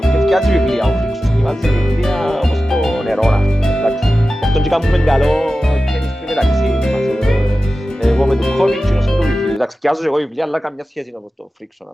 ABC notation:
X:1
M:4/4
L:1/8
Q:"Swing" 1/4=150
K:Gdor
V:1 name="Clean electric guitar"
e e2 d e3 z | =B2 d2 f g f z | d2 e2 f a g z | A2 c2 _e f2 f |
e2 c2 =B3 z | z2 c d2 c G E |]
V:2 name="Steel-string acoustic guitar"
[C,G,B,EG] [B,EG] [C,G,B,EG] [B,EG] [G,B,EG] [B,EG] [C,G,B,EG] [B,EG] | [G,,D,F,=B,DG] [F,B,DG] [G,,D,F,B,DG] [F,B,DG] [F,B,DG] [F,B,DG] [G,,D,F,B,DG] [F,B,DG] | [G,,D,F,=B,DG] [F,B,DG] [G,,D,F,B,DG] [F,B,DG] [F,B,DG] [F,B,DG] [G,,D,F,B,DG] [F,B,DG] | [F,C_EA] [CEA] [F,CEA] [CEA] [F,CEA] [CEA] [F,CEA] [CEA] |
[C,G,B,EG] [B,EG] [C,G,B,EG] [B,EG] [F,=B,DG] [F,B,DG] [G,,D,F,B,DG] [F,B,DG] | [C,G,B,EG] [B,EG] [C,G,B,EG] [B,EG] [G,B,EG] [B,EG] [C,G,B,EG] [B,EG] |]
V:3 name="Upright bass" clef=bass
C,, z C,, z B,,, z A,,, z | G,,,3 z D,,3 z | G,,,3 z A,,, z G,,, z | F,,,3 z C,,3 z |
C,,3 z G,,,3 z | C,,3 z G,,,3 z |]